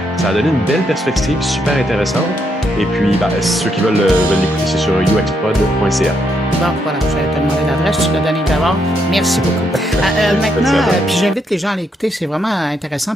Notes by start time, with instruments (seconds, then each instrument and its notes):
Already playing: steel-string acoustic guitar F2 C3 F3 A3 C4 A4, fingered electric bass F2, overdriven electric guitar F2 A3 C4
0.17 steel-string acoustic guitar F3 A3 C4 A4, overdriven electric guitar C4, snare, ride
0.43 overdriven electric guitar F3
0.67 steel-string acoustic guitar F3 A3 C4 A4, overdriven electric guitar A3, snare, ride
0.93 overdriven electric guitar C4
1.16 fingered electric bass C2, overdriven electric guitar C3, steel-string acoustic guitar C3 D#3 C4 D#4 G4, kick, ride
1.40 overdriven electric guitar G3
1.64 steel-string acoustic guitar D#3 C4 D#4 G4, overdriven electric guitar C4, snare, ride
1.90 overdriven electric guitar D#3
2.13 steel-string acoustic guitar D#3 C4 D#4 G4, overdriven electric guitar G3, snare, ride
2.38 overdriven electric guitar C4, ride
2.62 fingered electric bass A#1, steel-string acoustic guitar A#2 F3 A#3 D4 A#4, overdriven electric guitar A#2, kick, ride
2.88 overdriven electric guitar A#3
3.11 steel-string acoustic guitar F3 A#3 D4 A#4, overdriven electric guitar D4, snare
3.29 snare
3.36 overdriven electric guitar D3
3.44 snare
3.59 steel-string acoustic guitar F3 A#3 D4 A#4, overdriven electric guitar A#3, snare
3.77 snare
3.85 overdriven electric guitar D4
3.94 snare
4.08 fingered electric bass D#2, steel-string acoustic guitar D#3 A#3 D#4 G4, overdriven electric guitar D#3 A#3 D#4 G4, grand piano D#4 G4 A#4 D#5, kick, crash, tambourine
4.56 steel-string acoustic guitar D#3 A#3 D#4 G4, grand piano D#4 G4 A#4 D#5, closed hi-hat, tambourine
4.81 overdriven electric guitar D#3 A#3 D#4 G4, tambourine
5.05 fingered electric bass C#2, steel-string acoustic guitar D#3 A#3 D#4 G4, grand piano D#4 G4 A#4 D#5, snare, closed hi-hat, tambourine
5.54 fingered electric bass C2, overdriven electric guitar C3 D#3 G3 D#4 G4, steel-string acoustic guitar C3 D#3 C4 G4, grand piano D#4 G4 C5 D5, kick, closed hi-hat, tambourine
6.02 steel-string acoustic guitar D#3 C4 G4, grand piano D#4 G4 C5 D5, closed hi-hat, tambourine
6.16 tambourine
6.27 overdriven electric guitar C3 D#3 G3 D#4 G4, tambourine
6.51 fingered electric bass D#2, steel-string acoustic guitar D#3 C4 D4 G4, grand piano D#4 G4 C5 D5, snare, closed hi-hat, tambourine
6.76 steel-string acoustic guitar C4 D4 G4
7.00 fingered electric bass D#2, overdriven electric guitar D#3 A#3 D#4 G4, steel-string acoustic guitar D#3 A#3 D#4 G4, grand piano D#4 G4 A#4 D#5, kick, closed hi-hat, tambourine
7.49 steel-string acoustic guitar D#3 A#3 D#4 G4, grand piano D#4 G4 A#4 D#5, closed hi-hat, tambourine
7.62 tambourine
7.73 overdriven electric guitar D#3 A#3 D#4 G4, tambourine
7.97 fingered electric bass D#2, steel-string acoustic guitar D#3 A#3 D#4 G4, grand piano D#4 G4 A#4 D#5, snare, closed hi-hat, tambourine
8.46 steel-string acoustic guitar F2 C3 F3 A3 C4 G4, overdriven electric guitar F2 C3 F3 A3 C4 F4, fingered electric bass F2, grand piano F4 G4 A4 C5, kick, closed hi-hat, tambourine
8.60 tambourine
8.72 tambourine
8.84 tambourine
8.95 steel-string acoustic guitar F3 A3 C4 G4, grand piano F4 G4 A4 C5, closed hi-hat, tambourine
9.18 overdriven electric guitar F2 C3 F3 A3 C4 F4, steel-string acoustic guitar F3 A3 C4 G4
9.43 fingered electric bass F2, steel-string acoustic guitar F3 A3 C4 G4, grand piano F4 G4 A4 C5, snare, closed hi-hat, tambourine
9.91 fingered electric bass D#2, steel-string acoustic guitar D#3 A#3 D#4 G4, overdriven electric guitar D#3 A#3 D#4 G4, grand piano D#4 G4 A#4 D#5, kick, crash, tambourine
10.40 steel-string acoustic guitar D#3 A#3 D#4 G4, grand piano D#4 G4 A#4 D#5, closed hi-hat, tambourine
10.53 tambourine
10.64 overdriven electric guitar D#3 A#3 D#4 G4, tambourine
10.89 fingered electric bass G2, steel-string acoustic guitar D#3 A#3 D#4 G4, grand piano D#4 G4 A#4 D#5, snare, closed hi-hat, tambourine
11.14 steel-string acoustic guitar A#3 D#4 G4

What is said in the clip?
a donné une belle perspective, super intéressante. Et puis, ben, ceux qui veulent, veulent l'écouter, c'est sur uxpod.ca. Bon, voilà, j'allais te demander l'adresse, tu l'as donné d'abord. Merci beaucoup. Euh, euh, maintenant, euh, puis j'invite les gens à l'écouter, c'est vraiment intéressant.